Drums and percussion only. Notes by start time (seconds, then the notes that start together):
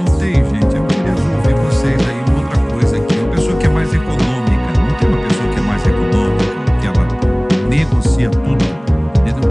0.06 kick, closed hi-hat, muted conga
0.34 kick, closed hi-hat
0.49 closed hi-hat
0.61 kick, closed hi-hat, muted conga
0.89 snare, closed hi-hat, high conga
1.17 open hi-hat, high conga
1.32 high conga
1.44 kick, closed hi-hat, muted conga
1.72 kick, closed hi-hat, muted conga
1.99 snare, closed hi-hat, high conga
2.27 kick, closed hi-hat, muted conga
2.54 kick, closed hi-hat
2.70 closed hi-hat
2.81 kick, closed hi-hat, muted conga
3.09 snare, closed hi-hat, high conga
3.37 open hi-hat, high conga
3.52 high conga
3.64 kick, closed hi-hat, muted conga
3.92 kick, closed hi-hat, muted conga
4.19 snare, closed hi-hat, high conga
4.47 kick, closed hi-hat, muted conga
4.75 kick, closed hi-hat
4.90 closed hi-hat
5.01 kick, closed hi-hat, muted conga
5.29 snare, closed hi-hat, high conga
5.57 open hi-hat, high conga
5.72 high conga
5.85 kick, closed hi-hat, muted conga
6.12 kick, closed hi-hat
6.39 snare, closed hi-hat, high conga
6.67 kick, closed hi-hat, muted conga
6.82 closed hi-hat
6.95 kick, closed hi-hat
7.10 closed hi-hat
7.22 kick, closed hi-hat, muted conga
7.49 snare, closed hi-hat, high conga
7.77 open hi-hat, high conga
7.92 kick
8.05 kick, closed hi-hat, muted conga
8.32 kick, closed hi-hat, muted conga
8.60 snare, closed hi-hat, high conga
8.87 kick, closed hi-hat, muted conga
9.15 kick, closed hi-hat
9.30 closed hi-hat
9.42 kick, closed hi-hat, muted conga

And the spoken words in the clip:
Não tem, gente. Eu queria ouvir vocês aí uma outra coisa aqui. Uma pessoa que é mais econômica. Não tem uma pessoa que é mais econômica, que ela negocia tudo entendeu?